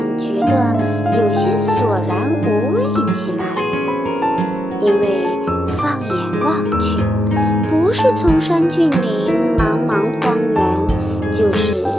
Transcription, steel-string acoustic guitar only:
Already playing: D#3 A#3 D#4 F#4 A#4
0.47 G#2
0.79 G#4
1.12 G#3
1.44 A#4
1.76 G#2
2.10 G#4
2.43 G#3
3.08 F#3
3.40 F#4
3.56 G#4
3.73 C#4
4.05 A#4
4.38 F#3
4.71 F#4
4.87 G#4
5.03 C#4
5.68 G#2
6.01 D#4
6.33 G#3
6.65 A#4
6.98 G#2
7.31 D#4
7.63 G#3
8.29 D#3
8.62 D#4
8.94 F#3
9.26 A#4
9.59 D#3
9.91 D#4
10.25 F#3
10.90 G#2
11.22 G#4
11.55 G#3

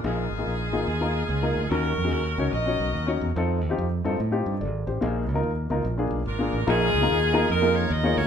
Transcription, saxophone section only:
0.05 D#4 F4 G#4
1.70 C#4 F#4 A#4
2.52 F#4 A#4 D#5
6.26 D4 F4 A#4
6.67 D#4 F4 G#4
7.49 D#4 F4 A#4
7.76 C#5
7.90 D#5
8.16 F#4 A#4 C#5

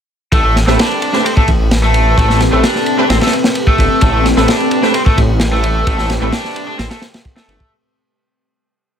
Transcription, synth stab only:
0.68 A3 C4 G4 B4
1.14 A3 C4 G4 B4
2.52 A3 C4 G4 B4
2.98 A3 C4 G4 B4
4.37 A3 C4 G4 B4
4.83 A3 C4 G4 B4
6.22 A3 C4 G4 B4

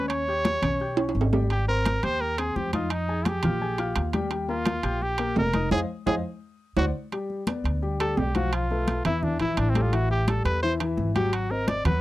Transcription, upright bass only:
Already playing: D#2
0.62 B1
1.15 G#1
2.03 D#2
2.56 F2
3.43 A#1
3.96 D#2
4.83 A#1
5.36 F1
5.71 F2
6.07 F2
6.76 D2
7.64 D2
8.17 B1
9.05 E2
9.40 A#1
9.57 A1
10.45 E2
10.97 G#1
11.85 D#2

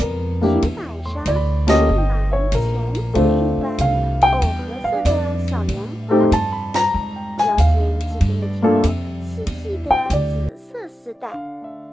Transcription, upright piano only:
0.02 A#4
0.42 A#3 D4 E4 G4
1.28 D5
1.67 A#3 C#4 F4 G4 D#5
2.33 C#5
2.54 A#4
3.14 A3 C4 D4 F4
3.81 F5
4.23 G5
4.84 F5
5.06 D5
6.10 A3 C4 D#4 G4
6.33 A5
6.75 A#5
7.39 G#5
7.60 F5
8.62 A#3 D4 F4 A4
9.91 G5
10.13 D5

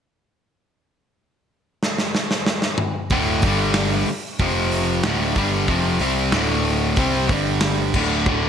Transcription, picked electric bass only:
3.10 D1
3.42 G1
4.08 muted picked electric bass stroke
4.39 F1
5.03 D1
5.36 G1
5.68 F1
6.00 C2
6.32 D1
6.97 C2
7.29 G1
7.94 D1
8.26 D1

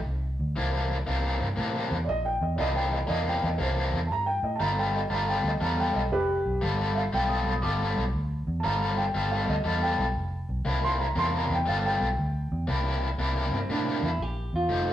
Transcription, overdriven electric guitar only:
0.56 C3 E3 A#3 D4
1.07 C3 E3 A#3 D4
1.56 C3 E3 A#3 D4
2.58 C3 E3 A#3 D4
3.07 C3 E3 A#3 D4
3.58 C3 E3 A#3 D4
4.60 G3 B3 F4 A4
5.10 G3 B3 F4 A4
5.61 G3 B3 F4 A4
6.62 G3 B3 F4 A4
7.13 G3 B3 F4 A4
7.62 G3 B3 F4 A4
8.64 G3 B3 F4 A4
9.15 G3 B3 F4 A4
9.64 G3 B3 F4 A4
10.65 C3 A#3 D4 E4
11.15 C3 A#3 D4 E4
11.66 G3 B3 F4 A4
12.67 C3 A#3 D4 E4
13.18 C3 A#3 D4 E4
13.70 C3 A#3 D4 E4
14.69 F3 A3 D#4 G4

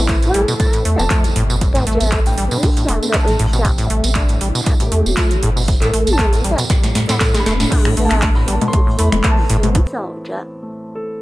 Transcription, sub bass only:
Already playing: A1
0.34 A1
0.85 E2
0.99 E1
1.36 G1
1.87 A1
2.00 A1
2.38 A1
2.88 E1
3.28 A2
3.39 A1
3.90 A1
4.04 A1
4.41 A1
4.92 E2
5.06 E1
5.43 G1
5.94 A1
6.07 A1
6.44 A1
6.95 A2
7.46 E1
7.97 A1
8.11 A1
8.48 A1
8.99 E2
9.12 E1
9.50 G1

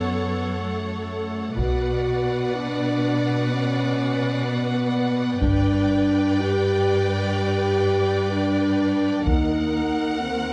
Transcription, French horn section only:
Already playing: B3
0.59 A3
1.57 F#4
2.56 D4
3.52 C#4
4.46 B3
5.39 D4
6.40 G4
7.33 G4
8.31 D4
9.28 D#4
10.20 C4

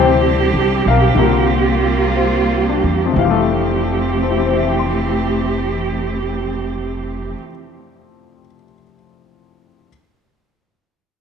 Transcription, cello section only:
Already playing: D3 G3 C4 G4
1.17 A#3 F4
3.17 E3 A3 C4 G4

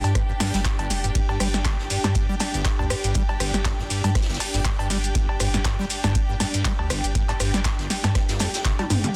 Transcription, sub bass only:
0.04 G2
0.54 G1
0.90 F1
1.15 G1
1.40 G1
1.79 G1
2.04 G2
2.79 D2
3.04 G1
3.15 G1
3.40 G1
3.79 G1
4.04 G2
4.54 G1
5.15 G1
5.40 G1
5.79 G1
6.04 G2
6.79 D2
7.04 G1
7.15 G1
7.40 G1
7.79 G1
8.04 G2
8.65 F1
8.79 G1
8.90 G2

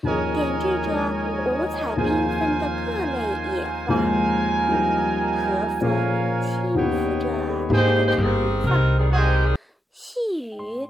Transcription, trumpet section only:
0.06 A#4 C#5 D#5 G#5
1.97 D#4 A#4 C5 F5 G#5
3.88 D#4 A#4 C5 F5 G#5
4.68 C5 D#5 G5 A#5
5.81 A#4 C#5 F5 G#5
6.76 B4 C#5 D#5 G5
7.24 A5
7.49 B5
7.71 G#4 C5 D#5 G5
9.13 G#4 C5 D#5 G#5

